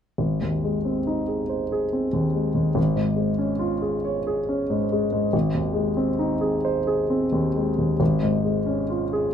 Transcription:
0.18 2.73 G#1 soft
0.41 0.77 D#2 soft
0.64 0.99 G#3 soft
0.85 1.20 C4 soft
1.07 1.42 D#4 soft
1.28 1.63 G#4 soft
1.49 1.85 C5 soft
1.72 2.06 G#4 soft
1.93 2.27 C4 soft
2.13 2.47 D#2 soft
2.34 2.68 G#3 soft
2.55 2.76 D#2 soft
2.75 5.29 G#1 soft
2.96 3.31 G#2 soft
3.16 3.52 G#3 soft
3.39 3.74 C#4 soft
3.59 3.95 F4 soft
3.82 4.18 G#4 soft
4.05 4.40 C#5 soft
4.27 4.62 G#4 soft
4.49 4.84 C#4 soft
4.70 5.05 G#2 soft
4.92 5.26 G#3 soft
5.12 5.33 G#2 soft
5.33 7.96 G#1 medium
5.54 5.89 D#2 soft
5.74 6.10 G#3 soft
5.97 6.33 C4 soft
6.19 6.56 D#4 soft
6.41 6.78 G#4 soft
6.65 7.01 C5 soft
6.87 7.24 G#4 soft
7.10 7.46 C4 soft
7.32 7.68 D#2 soft
7.56 7.91 G#3 soft
7.78 8.00 D#2 soft
8.00 9.34 G#1 medium
8.23 8.59 G#2 soft
8.45 8.81 G#3 soft
8.66 9.04 C#4 soft
8.90 9.28 F4 soft
9.13 9.34 G#4 soft

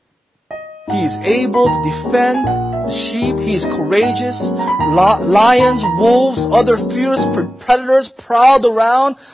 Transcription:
0.51 0.86 D#5 medium
0.87 1.21 G#2 medium
0.87 1.55 F#5 medium
1.26 1.53 G#3 soft
1.26 1.53 A#3 soft
1.26 1.53 B3 soft
1.26 1.53 C#4 soft
1.26 1.53 F#4 soft
1.54 1.59 B5 medium
1.64 1.99 D#2 medium
1.64 1.99 D#3 medium
1.64 2.27 A#5 medium
2.04 2.31 G#3 soft
2.04 2.31 A#3 soft
2.04 2.31 B3 soft
2.04 2.31 C#4 soft
2.04 2.31 F#4 medium
2.34 2.46 G#5 medium
2.44 2.78 A#1 medium
2.44 2.78 A#2 medium
2.44 2.71 F#5 medium
2.73 3.20 E5 medium
2.83 3.10 G#3 soft
2.83 3.10 A#3 soft
2.83 3.11 C#4 medium
3.22 3.56 D#2 medium
3.22 3.56 G3 medium
3.61 3.88 G3 soft
3.61 3.88 B3 soft
3.61 3.88 C#4 soft
3.61 3.89 D#4 medium
3.61 4.00 D#5 medium
4.00 4.35 G#2 medium
4.00 4.62 F#5 medium
4.40 4.67 F#3 soft
4.40 4.67 G#3 soft
4.40 4.67 A#3 soft
4.40 4.67 B3 soft
4.40 4.67 C#4 medium
4.59 4.66 A#5 medium
4.67 4.81 B5 medium
4.79 5.13 D#2 medium
4.79 5.47 A#5 medium
5.18 5.46 F#3 soft
5.18 5.45 G#3 soft
5.18 5.46 A#3 soft
5.18 5.46 B3 soft
5.18 5.46 C#4 medium
5.45 5.59 F#5 medium
5.58 5.92 D#2 medium
5.58 5.83 B5 medium
5.83 6.33 A#5 medium
5.97 6.25 F#3 soft
5.97 6.25 G#3 soft
5.97 6.25 A#3 soft
5.97 6.25 B3 soft
5.97 6.25 C#4 medium
6.36 6.71 D#2 medium
6.36 6.71 D#3 medium
6.77 7.04 F#3 soft
6.77 7.04 G#3 soft
6.77 7.04 A#3 soft
6.77 7.04 B3 soft
6.77 7.04 C#4 medium
7.16 7.39 G#2 medium
7.16 7.39 D#3 medium
7.16 7.39 F#3 medium
7.16 7.39 A#3 medium
7.16 7.40 B3 medium
7.16 7.40 C#4 medium
7.16 7.40 G#5 medium

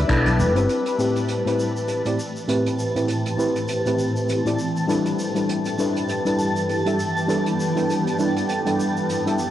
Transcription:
0.00 0.65 G3 medium
0.00 0.65 D4 medium
0.00 0.65 E4 medium
0.00 0.65 B4 medium
0.08 0.41 B1 medium
0.08 0.52 D4 loud
0.08 0.52 E4 medium
0.08 0.52 A4 medium
0.08 0.53 B4 loud
0.08 finger snap medium
0.08 kick medium
0.08 closed hi-hat medium
0.08 shaker medium
0.26 closed hi-hat medium
0.26 high conga medium
0.26 shaker soft
0.39 0.56 E1 medium
0.39 shaker medium
0.55 0.66 G1 medium
0.55 0.96 C4 medium
0.55 0.96 E4 medium
0.55 0.96 G4 medium
0.55 0.97 B4 medium
0.55 closed hi-hat soft
0.55 shaker soft
0.69 5.15 A2 medium
0.69 9.50 E3 medium
0.69 5.15 C4 medium
0.69 9.50 G4 medium
0.69 9.50 A5 medium
0.69 closed hi-hat medium
0.69 shaker soft
0.86 closed hi-hat soft
0.86 shaker soft
0.98 1.42 A2 medium
0.98 1.42 C4 medium
0.98 1.42 E4 medium
0.98 1.42 G4 medium
0.98 1.43 B4 medium
0.98 shaker medium
1.16 closed hi-hat soft
1.16 shaker soft
1.28 closed hi-hat medium
1.28 shaker soft
1.45 2.02 A2 medium
1.45 2.02 C4 medium
1.45 2.02 E4 medium
1.45 2.02 G4 medium
1.45 2.03 B4 medium
1.45 closed hi-hat medium
1.45 shaker soft
1.60 shaker medium
1.77 shaker soft
1.88 closed hi-hat medium
1.88 shaker medium
2.05 2.17 A2 medium
2.05 2.18 C4 medium
2.05 2.18 E4 medium
2.05 2.18 G4 medium
2.05 2.18 D5 medium
2.05 closed hi-hat medium
2.05 shaker soft
2.20 shaker medium
2.36 shaker soft
2.48 2.92 A2 medium
2.48 2.92 C4 medium
2.48 2.92 E4 medium
2.48 2.92 G4 medium
2.48 2.93 B4 medium
2.48 closed hi-hat medium
2.48 shaker medium
2.66 closed hi-hat medium
2.66 shaker soft
2.79 shaker medium
2.95 3.35 A2 medium
2.95 3.36 C4 medium
2.95 3.36 E4 medium
2.95 3.36 G4 medium
2.95 3.36 B4 medium
2.95 closed hi-hat soft
2.95 shaker soft
3.08 closed hi-hat medium
3.08 shaker soft
3.26 closed hi-hat medium
3.26 shaker soft
3.37 3.81 A2 medium
3.37 3.81 C4 medium
3.37 3.82 E4 medium
3.37 3.82 G4 medium
3.37 3.82 B4 medium
3.37 shaker medium
3.56 closed hi-hat soft
3.56 shaker soft
3.68 closed hi-hat medium
3.68 shaker soft
3.85 4.42 A2 medium
3.85 4.42 C4 medium
3.85 4.42 E4 medium
3.85 4.42 G4 medium
3.85 4.43 B4 medium
3.85 closed hi-hat soft
3.85 shaker soft
3.99 shaker medium
4.16 shaker soft
4.29 closed hi-hat medium
4.29 shaker medium
4.45 4.57 A2 medium
4.45 4.57 C4 medium
4.45 4.58 E4 medium
4.45 4.58 G4 medium
4.45 4.58 D5 medium
4.45 closed hi-hat medium
4.45 shaker soft
4.59 shaker medium
4.77 shaker soft
4.87 5.31 G3 medium
4.87 5.32 D4 medium
4.87 5.32 E4 medium
4.87 5.32 A4 medium
4.87 5.33 B4 medium
4.87 closed hi-hat medium
4.87 shaker medium
5.06 closed hi-hat soft
5.06 shaker soft
5.19 9.50 G2 medium
5.19 9.50 B3 medium
5.19 shaker medium
5.35 5.75 G3 medium
5.35 5.76 D4 medium
5.35 5.76 E4 medium
5.35 5.76 A4 medium
5.35 5.76 B4 medium
5.35 closed hi-hat soft
5.35 shaker soft
5.49 closed hi-hat medium
5.49 shaker soft
5.65 closed hi-hat medium
5.65 shaker soft
5.78 6.22 G3 medium
5.78 6.22 D4 medium
5.78 6.22 E4 medium
5.78 6.22 A4 medium
5.78 6.23 B4 medium
5.78 shaker medium
5.96 closed hi-hat soft
5.96 shaker soft
6.09 closed hi-hat medium
6.09 shaker medium
6.25 6.82 G3 medium
6.25 6.82 D4 medium
6.25 6.82 E4 medium
6.25 6.82 A4 medium
6.25 6.83 B4 medium
6.25 closed hi-hat soft
6.25 shaker soft
6.39 shaker medium
6.56 shaker soft
6.69 closed hi-hat medium
6.69 shaker medium
6.86 6.98 G3 medium
6.86 6.98 D4 medium
6.86 6.98 E4 medium
6.86 6.98 A4 medium
6.86 6.99 E5 medium
6.86 closed hi-hat soft
6.86 shaker soft
6.99 shaker medium
7.17 shaker soft
7.27 7.71 G3 medium
7.27 7.72 D4 medium
7.27 7.72 E4 medium
7.27 7.72 A4 medium
7.27 7.72 B4 medium
7.27 closed hi-hat medium
7.27 shaker medium
7.46 closed hi-hat soft
7.46 shaker soft
7.60 shaker medium
7.75 8.15 G3 medium
7.75 8.16 D4 medium
7.75 8.16 E4 medium
7.75 8.16 A4 medium
7.75 8.16 B4 medium
7.75 closed hi-hat soft
7.75 shaker soft
7.90 closed hi-hat medium
7.90 shaker medium
8.07 closed hi-hat medium
8.07 shaker soft
8.18 8.62 G3 medium
8.18 8.62 D4 medium
8.18 8.62 E4 medium
8.18 8.63 A4 medium
8.18 8.63 B4 medium
8.18 shaker medium
8.36 closed hi-hat soft
8.36 shaker soft
8.49 closed hi-hat medium
8.49 shaker soft
8.65 9.22 G3 medium
8.65 9.22 D4 medium
8.65 9.22 E4 medium
8.65 9.22 A4 medium
8.65 9.23 B4 medium
8.65 closed hi-hat soft
8.65 shaker soft
8.80 shaker medium
8.97 shaker soft
9.09 closed hi-hat medium
9.09 shaker medium
9.25 9.38 G3 medium
9.25 9.38 D4 medium
9.25 9.38 E4 medium
9.25 9.38 A4 medium
9.25 9.39 E5 medium
9.25 closed hi-hat soft
9.25 shaker soft
9.39 shaker medium

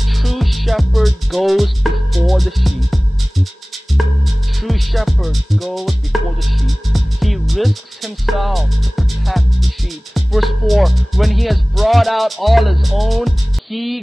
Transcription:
0.00 0.31 G#1 medium
0.14 shaker soft
0.25 shaker soft
0.41 0.72 G#1 medium
0.41 kick loud
0.41 shaker soft
0.52 shaker medium
0.68 shaker soft
0.79 1.11 B1 loud
0.79 kick loud
0.79 shaker soft
0.95 shaker soft
1.06 shaker medium
1.21 1.28 F#1 medium
1.21 shaker soft
1.33 shaker soft
1.48 shaker soft
1.59 kick medium
1.59 shaker medium
1.75 2.15 F#1 medium
1.75 shaker soft
1.86 cross-stick medium
1.86 shaker soft
2.13 2.45 B1 medium
2.13 shaker medium
2.29 shaker soft
2.40 shaker soft
2.55 2.86 B1 medium
2.55 shaker soft
2.66 kick loud
2.66 shaker medium
2.82 shaker soft
2.93 3.25 F#1 medium
2.93 kick loud
2.93 shaker soft
3.20 shaker medium
3.35 3.42 F#2 medium
3.35 shaker soft
3.46 shaker soft
3.62 shaker soft
3.73 shaker medium
3.89 4.29 C#2 medium
3.89 shaker soft
4.00 cross-stick medium
4.00 shaker soft
4.27 4.60 F#1 medium
4.27 shaker medium
4.43 shaker soft
4.54 shaker soft
4.70 5.00 F#1 medium
4.70 kick loud
4.70 shaker soft
4.81 shaker medium
4.96 shaker soft
5.08 5.40 G#1 medium
5.08 kick loud
5.08 shaker soft
5.23 shaker soft
5.34 shaker medium
5.50 5.57 G#2 medium
5.50 shaker soft
5.61 shaker soft
5.77 shaker soft
5.88 kick medium
5.88 shaker medium
6.04 6.43 D#1 medium
6.04 shaker soft
6.15 cross-stick medium
6.15 shaker soft
6.41 6.74 G#1 medium
6.41 shaker medium
6.58 shaker soft
6.69 shaker soft
6.84 7.15 G#1 medium
6.84 shaker soft
6.95 kick loud
6.95 shaker medium
7.11 shaker soft
7.22 7.54 G#1 medium
7.22 kick loud
7.22 shaker soft
7.49 shaker medium
7.64 7.71 G#2 medium
7.64 shaker soft
7.76 shaker soft
7.91 shaker soft
8.02 shaker medium
8.18 8.57 D#1 medium
8.18 shaker soft
8.29 cross-stick medium
8.29 shaker soft
8.56 8.88 G#1 medium
8.56 shaker medium
8.72 shaker soft
8.83 shaker soft
8.98 9.29 G#1 medium
8.98 kick loud
8.98 shaker soft
9.09 shaker medium
9.25 shaker soft
9.36 9.68 B1 medium
9.36 kick loud
9.36 shaker soft
9.52 shaker soft
9.63 shaker medium
9.79 9.85 F#1 medium
9.79 shaker soft
9.90 shaker soft
10.06 shaker soft
10.16 kick medium
10.16 shaker medium
10.32 10.72 F#1 medium
10.32 shaker soft
10.43 cross-stick medium
10.43 shaker soft
10.70 11.03 B1 medium
10.70 shaker medium
10.86 shaker soft
10.97 shaker soft
11.12 11.43 B1 medium
11.12 shaker soft
11.24 kick loud
11.24 shaker medium
11.39 shaker soft
11.50 11.83 F#1 medium
11.50 kick loud
11.50 shaker soft
11.77 shaker medium
11.93 12.00 F#2 medium
11.93 shaker soft
12.04 shaker soft
12.20 shaker soft
12.31 shaker medium
12.46 12.86 C#2 medium
12.46 shaker soft
12.57 cross-stick medium
12.57 shaker soft
12.85 13.17 F#1 medium
12.85 shaker medium
13.00 shaker soft
13.11 shaker soft
13.27 13.57 F#1 medium
13.27 kick loud
13.27 shaker soft
13.38 shaker medium
13.54 shaker soft

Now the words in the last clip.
true shepherd goes before the sheep. True shepherd goes before the sheep. He risks himself to protect the sheep. Verse 4, when he has brought out all his own, he